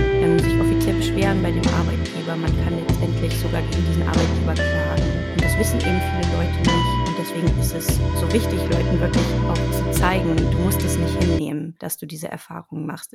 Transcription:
Already playing: B1 G3 D4 E4 B4
0.00 G4
0.37 A1 G3 C4 E4 A4, kick, ride
0.44 E4
0.80 ride
1.21 A1, ride
1.63 E2, snare, ride
2.05 ride
2.47 E2, kick, ride
2.89 A1, kick, ride
3.31 ride
3.72 E2, ride
4.13 E2, snare, ride
4.56 D5, ride
4.97 kick, snare, ride
5.38 E1 G3 D4 E4 B4, kick, ride
5.42 E5
5.80 ride
5.84 G5
6.23 E1, ride
6.63 B1, snare, ride
6.68 B5
7.06 ride
7.47 B1, kick, ride
7.88 E1, kick, ride
8.30 ride
8.71 B1, ride
9.12 B1, snare, ride
9.55 ride
9.96 kick, snare, ride
10.36 E1 G3 D4 E4 B4, kick, ride
10.79 ride
11.20 E1, ride

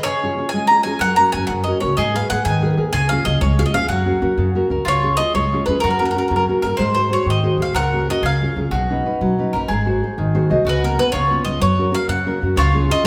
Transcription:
0.03 C#3 G#4 C#5
0.23 C#4 F4 G#4
0.37 C#4 F4 G#4
0.49 G#5
0.54 G#3
0.67 C#4 F4 A#5
0.71 G#4
0.83 C#4 F4 G#4 G#5
0.99 F#2 F#3 A#4 F#5
1.16 C#4 F#4 A#4 A#5
1.32 F#2 C#4 F#4 G#5
1.36 A#4
1.47 F#2 C#3 F#5
1.64 C#4 D#5
1.68 F#4 A#4
1.80 C#2 C#4 F#4 A#4 C#5
1.97 G#2 G#3 G#4 D#5
2.14 G#4 A#4 B4 F5
2.30 G#2 G#4 A#4 B4 F#5
2.45 G#2 D#3 G#5
2.62 G#4 A#4 B4
2.77 D#2 G#4 A#4 B4
2.93 C#2 C#3 G#4 G#5
3.09 C#4 F4 G#4 F5
3.25 C#2 C#4 F4 G#4 D#5
3.41 C#2 G#3 C#5
3.58 C#4 F4 G#4 F5
3.66 D#5
3.74 F2 C#4 F4 G#4 F5
3.88 F#2 F#3 F#4 F#5
4.06 C#4 F#4 A#4
4.22 F#2 C#4 F#4 A#4
4.37 F#2 C#3
4.55 C#4 F#4 A#4
4.70 C#2 C#4 F#4 A#4
4.85 C#2 C#3 F4 C#5
5.03 C#4 F4 G#4
5.17 C#4 F4 G#4 D#5
5.34 C#2 G#3 C#5
5.53 C#4 F4 G#4
5.66 F2 C#4 F4 B4
5.70 G#4
5.80 F#2 F#3 F#4 A#4
5.91 A#4
5.99 C#4 F#4 A#4
6.05 A#4
6.11 A#4
6.16 C#4 F#4 A#4
6.28 F#2 C#3 A#4
6.36 A#4
6.48 C#4 F#4 A#4
6.62 G2 C#4 F#4 A#4
6.77 G#2 G#3 C5
6.95 F#4 G#4 C5
7.10 F#4 G#4 C5 C#5
7.26 G#2 D#3
7.30 D#5
7.43 F#4 G#4 C5
7.58 D2 F#4 G#4 C5
7.62 F5
7.73 C#2 C#3 A#4 F#5
7.93 C#4 F#4 G#4
8.09 C#4 F#4 G#4 D#5
8.22 C#2 C#3 G#4 F5
8.42 C#4 F4 G#4
8.56 C#2 C#4 F4 G#4
8.71 B1 B2 F#4
8.90 C#4 D#4 B4
9.06 C#4 D#4 B4
9.21 B1 F#3
9.38 C#4 D#4 B4
9.53 A#1 C#4 D#4 A#4 B4
9.68 G#1 G#3 G#4
9.86 F#4 G#4 C5
10.03 F#4 G#4 C5
10.18 G#1 D#3
10.35 F#4 G#4 C5
10.50 C2 F#4 G#4 C5 D#5
10.65 C#2 C#3 F#4
10.69 B4
10.84 B3 C#4 F#4 A#4
10.98 B3 C#4 F#4 B4
11.12 C#2 C#3 F4 C#5
11.31 B3 C#4 F4
11.45 C#2 B3 C#4 F4 D#5
11.60 F#2 F#3 C#5
11.78 C#4 F#4 A#4
11.92 C#4 F#4 A#4 F5
12.08 F#2 C#3 F#5
12.26 C#4 F#4 A#4
12.41 F#2 C#4 F#4 A#4
12.56 C#2 C#3 F4 C#5
12.73 C#4 F4 G#4
12.89 C#4 F4 G#4 D#5
13.04 G#3

